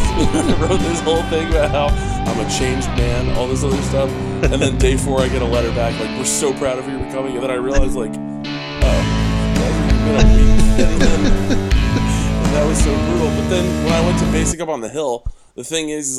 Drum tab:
CC |--------|--------|--------|x-------|
HH |xxxxxxxx|xxxxxxxx|--------|-ooooooo|
SD |--o---o-|--o---o-|--------|--o---o-|
BD |o---oo--|o---oo--|--------|o--o----|

CC |--------|
HH |oooooooo|
SD |--o---o-|
BD |o--o----|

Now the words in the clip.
I wrote this whole thing about how I'm a changed man, all this other stuff, and then day four I get a letter back like, "We're so proud of you becoming," and then I realized like. Oh, that hasn't even been a week, and then and that was so brutal. But then when I went to basic up on the hill, the thing is, is